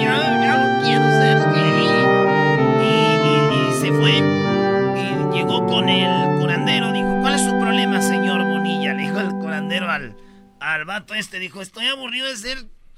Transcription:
Already playing: tuba C3, trombone A3, flugelhorn F#4, trumpet A5
0.22 tuba A#2, trombone A#3, flugelhorn G4, trumpet G5
0.52 trombone C4
0.81 tuba D3, trombone A#3, trumpet G5
1.10 trombone A3
1.39 tuba D#3, trombone G3, flugelhorn A#4, trumpet D#5
1.70 tuba A#2
1.99 tuba C3
2.27 tuba D3, trumpet A#4
2.58 tuba C3, trombone A3, trumpet A4, flugelhorn A4
2.88 tuba D#3
3.19 tuba D3, flugelhorn F4
3.50 tuba C3, trumpet D#5
3.81 tuba D3, trombone G3, flugelhorn A#4, trumpet D5
4.12 tuba G2
4.45 tuba A#2, flugelhorn G4
4.78 tuba C3
5.12 tuba D3, trombone F#3, flugelhorn A4
5.46 tuba A#2
5.81 tuba C3, flugelhorn A4, trumpet A5
6.17 tuba D3
6.54 tuba G3, trombone B3, flugelhorn B4, trumpet G5

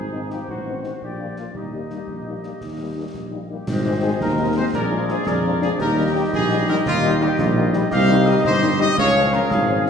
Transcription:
Already playing: tuba G#1, woodwind section D#4 C5, trumpet section G#4
0.13 french horn section F3 C4 D#4
0.30 french horn section F3 C4 D#4, trumpet section G4, snare
0.48 tuba A1, trumpet section F#4, woodwind section C5, concert bass drum
0.66 french horn section D#3 C4 D#4
0.83 french horn section D#3 C4 D#4, trumpet section F#4, snare
1.01 tuba A#1, woodwind section F4 D5, trumpet section G4, concert bass drum
1.19 french horn section F3 A#3 D4
1.37 french horn section F3 A#3 D4, trumpet section F4, snare
1.54 tuba D#2, trumpet section D#4, woodwind section G4 D#5, concert bass drum
1.72 french horn section G3 A#3 D#4
1.90 french horn section G3 A#3 D#4, snare
2.07 tuba A#1, concert bass drum
2.26 french horn section G3 A#3 D#4
2.43 french horn section G3 A#3 D#4, snare
2.61 tuba D#2, concert bass drum, snare
2.79 french horn section G3 A#3 D#4
2.97 french horn section G3 A#3 D#4
3.14 tuba A#1, concert bass drum, snare
3.32 french horn section G3 A#3 D#4
3.50 french horn section G3 A#3 D#4, trumpet section G4
3.67 tuba G#1, trombone section G#3 C4, woodwind section C5 D#5, concert bass drum, snare, crash
3.85 french horn section G#3 C4 D#4
4.02 french horn section G#3 C4 D#4, trumpet section G#4
4.20 tuba D#2, trumpet section A#4, concert bass drum, snare
4.38 french horn section G#3 C4 D#4, woodwind section A#4
4.56 french horn section G#3 C4 D#4, trumpet section C5
4.73 tuba A#1, trombone section D4, woodwind section G#4 D5, trumpet section A#4, concert bass drum, snare
4.90 french horn section F3 G#3 D4
5.08 french horn section F3 G#3 D4, trumpet section G#4, snare
5.26 tuba F2, woodwind section G#4 D5, trumpet section A#4, concert bass drum, snare
5.44 french horn section F3 G#3 D4
5.61 french horn section F3 G#3 D4, trumpet section G#4, snare
5.79 tuba D#2, trombone section G3 D#4, woodwind section G4 D#5, trumpet section A#4, concert bass drum, snare, crash
5.97 french horn section D#3 G3 D#4
6.14 french horn section D#3 G3 D#4, trumpet section G4
6.33 tuba A#1, trumpet section G#4, concert bass drum, snare
6.50 french horn section D#3 G3 D#4
6.68 french horn section D#3 G3 D#4, trumpet section A#4
6.86 tuba D#2, trumpet section F4, concert bass drum, snare
7.03 french horn section D#3 G3 D#4
7.21 french horn section D#3 G3 D#4, trumpet section G4, snare
7.38 tuba A#1, trumpet section F4, concert bass drum, snare
7.56 french horn section D#3 G3 D#4
7.73 french horn section D#3 G3 D#4, snare
7.90 tuba C2, trombone section G3 D#4, woodwind section G4 D#5, trumpet section F5, concert bass drum, snare, crash
8.09 french horn section D#3 G3 D#4
8.26 french horn section D#3 G3 D#4, trumpet section D#5
8.44 tuba G1, woodwind section G4 D#5, trumpet section C5, concert bass drum, snare
8.62 french horn section D#3 G3 D#4
8.80 french horn section D#3 G3 D#4, trumpet section D#5
8.96 tuba C#2, trombone section F3 C#4, woodwind section G#4 F5, trumpet section C#5, concert bass drum, snare
9.15 french horn section F3 C#4
9.33 french horn section F3 C#4, trumpet section A#4, snare
9.51 tuba G#1, trumpet section G#4, woodwind section G#4 F5, concert bass drum, snare
9.68 french horn section F3 C#4
9.86 french horn section F3 C#4, snare

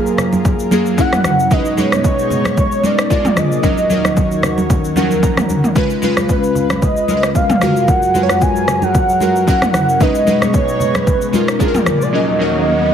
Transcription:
Already playing: analog synth pad F#2 F4 G#4 A#4, synth keys F#3 A#3 F4 G#4 A#4, soft synth lead G#4, downlifter
0.07 shaker
0.18 cross-stick, low conga, shaker
0.33 high conga, shaker
0.45 kick, low conga, shaker
0.59 shaker
0.71 synth keys F#3 A#3 F4 G#4, high conga, shaker
0.86 shaker
0.97 synth keys F#3 C#4 E4 A#4, analog synth pad F#3 E4, soft synth lead F#5, kick, shaker
1.13 cross-stick, mid tom, high conga, shaker
1.24 cross-stick, high conga, shaker
1.40 shaker
1.51 analog synth pad B2 G#3 D#4 C#5, synth keys G#3 C#4 D#4 B4, soft synth lead D#5, kick, low conga, shaker
1.65 shaker
1.77 synth keys G#3 C#4 D#4 B4, soft synth lead C#5, high conga, shaker
1.92 cross-stick, high conga, shaker
2.04 kick, shaker
2.19 shaker
2.30 low conga, shaker
2.45 cross-stick, high conga, shaker
2.57 soft synth lead C#5, kick, low conga, shaker
2.72 shaker
2.83 synth keys G#3 C#4 D#4 A#4, soft synth lead D5, high conga, shaker
2.99 cross-stick, shaker
3.10 analog synth pad A#2 F3 G#4 D5, synth keys G#3 D4 F4 A#4, kick, shaker
3.25 mid tom, high conga, shaker
3.37 soft synth lead D#5, cross-stick, high conga, shaker
3.52 shaker
3.63 analog synth pad D#2 D#3 F#4 C#5, synth keys F#3 C#4 D#4 A#4, kick, low conga, shaker
3.78 shaker
3.90 synth keys F#3 C#4 D#4 A#4, high conga, shaker
4.05 cross-stick, high conga, shaker
4.17 kick, shaker
4.32 shaker
4.43 cross-stick, low conga, shaker
4.58 high conga, shaker
4.70 kick, low conga, shaker
4.84 shaker
4.96 synth keys F3 C#4 D#4 A#4 F#5, high conga, shaker
5.02 synth keys F#3
5.11 high conga, shaker
5.23 synth keys A#5, kick, shaker
5.37 cross-stick, mid tom, high conga, shaker
5.49 high conga, shaker
5.64 mid tom, shaker
5.75 analog synth pad C#2 C#3 F4 B4, synth keys G#3 C#4 F4 B4, kick, low conga, shaker
5.90 shaker
6.02 synth keys G#3 C#4 F4 B4, high conga, shaker
6.17 cross-stick, high conga, shaker
6.29 soft synth lead B4, kick, shaker
6.44 shaker
6.55 low conga, shaker
6.70 cross-stick, high conga, shaker
6.82 soft synth lead D#5, kick, low conga, shaker
6.97 shaker
7.08 synth keys G#3 C#4 F4 A#4, high conga, shaker
7.17 synth keys B4
7.23 cross-stick, shaker
7.35 soft synth lead F5, kick, shaker
7.50 mid tom, high conga, shaker
7.61 analog synth pad F#2 F#3 G#4 A#4, synth keys G#3 F4 F#4 A#4, cross-stick, high conga, shaker
7.77 shaker
7.88 soft synth lead F#5, kick, low conga, shaker
8.03 shaker
8.14 synth keys G#3 F4 F#4 B4, high conga, shaker
8.23 synth keys C#5
8.29 cross-stick, high conga, shaker
8.42 soft synth lead G#5, kick, shaker
8.56 shaker
8.68 cross-stick, low conga, shaker
8.82 soft synth lead F#5, high conga, shaker
8.94 kick, low conga, shaker
9.09 shaker
9.20 synth keys G#3 F4 F#4 A#4, high conga, shaker
9.36 shaker
9.47 synth keys F#3 C#4 E4 A#4, analog synth pad F#3 E4, soft synth lead F#5, kick, shaker
9.62 cross-stick, mid tom, high conga, shaker
9.74 cross-stick, high conga, shaker
9.89 shaker
10.00 analog synth pad B2 G#3 D#4 C#5, synth keys G#3 C#4 D#4 B4, soft synth lead D#5, kick, riser, low conga, shaker
10.15 shaker
10.27 synth keys G#3 C#4 D#4 B4, high conga, shaker
10.42 cross-stick, high conga, shaker
10.54 soft synth lead C#5, kick, shaker
10.68 shaker
10.80 low conga, shaker
10.95 soft synth lead B4, cross-stick, high conga, shaker
11.07 kick, low conga, shaker
11.22 shaker
11.33 synth keys G#3 C#4 D#4 F4, soft synth lead A#4, high conga, shaker
11.48 cross-stick, shaker
11.59 analog synth pad A#2 F3 G#4 D5, synth keys G#3 D4 F4 G#4, kick, shaker
11.68 synth keys A#4
11.74 mid tom, high conga, shaker
11.86 cross-stick, high conga, shaker
12.02 soft synth lead D5, shaker
12.13 analog synth pad D#2 D#3 F#4 C#5, synth keys F#3 C#4 D#4 A#4, soft synth lead D#5
12.39 synth keys F#3 C#4 D#4 A#4

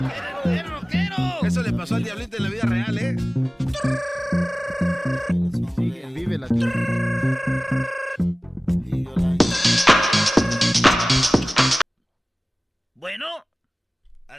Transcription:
0.45 fingered electric bass F2
0.83 muted fingered electric bass stroke
0.94 fingered electric bass F2
1.07 muted fingered electric bass stroke
1.18 fingered electric bass C2
1.42 fingered electric bass F2
1.66 fingered electric bass A#1
1.90 fingered electric bass A#1
2.39 fingered electric bass G#1
2.63 fingered electric bass A#2
2.87 fingered electric bass A#1
3.00 fingered electric bass A#1
3.36 fingered electric bass C3
3.60 fingered electric bass C2
3.84 fingered electric bass C2
4.32 fingered electric bass F2
4.70 muted fingered electric bass stroke
4.81 fingered electric bass F2
4.94 muted fingered electric bass stroke
5.05 fingered electric bass C2
5.29 fingered electric bass F2
5.53 fingered electric bass A#1
5.77 fingered electric bass A#1
6.26 fingered electric bass G#1
6.50 fingered electric bass A#2
6.74 fingered electric bass A#1
6.88 fingered electric bass A#1
7.23 fingered electric bass C3
7.47 fingered electric bass C2
7.71 fingered electric bass C2
8.19 fingered electric bass F2
8.57 muted fingered electric bass stroke
8.68 fingered electric bass F2
8.81 muted fingered electric bass stroke
8.92 fingered electric bass C2
9.16 fingered electric bass F2
9.40 fingered electric bass A#1, kick, closed hi-hat, crash, shaker
9.54 shaker
9.65 fingered electric bass A#1, open hi-hat
9.78 closed hi-hat, shaker
9.88 kick, clap, closed hi-hat, shaker
10.03 shaker
10.13 fingered electric bass G#1, open hi-hat
10.26 closed hi-hat, shaker
10.37 fingered electric bass A#2, kick, closed hi-hat, shaker
10.51 shaker
10.61 fingered electric bass A#1, open hi-hat
10.75 fingered electric bass A#1, closed hi-hat, shaker
10.85 kick, clap, closed hi-hat, shaker
10.99 shaker
11.10 fingered electric bass C3, open hi-hat
11.23 closed hi-hat, shaker
11.34 fingered electric bass C2, kick, closed hi-hat, shaker
11.48 shaker
11.58 fingered electric bass C2, clap, open hi-hat
11.71 closed hi-hat, shaker

